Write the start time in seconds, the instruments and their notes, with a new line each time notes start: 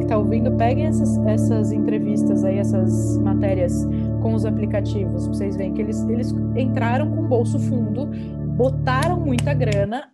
Already playing: synth drone D2 A2, analog synth pad A3 D4 F4 D5
8.27 analog synth pad D3
9.03 analog synth pad C4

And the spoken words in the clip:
que está ouvindo, peguem essas, essas entrevistas aí, essas matérias com os aplicativos, para vocês verem que eles, eles entraram com bolso fundo, botaram muita grana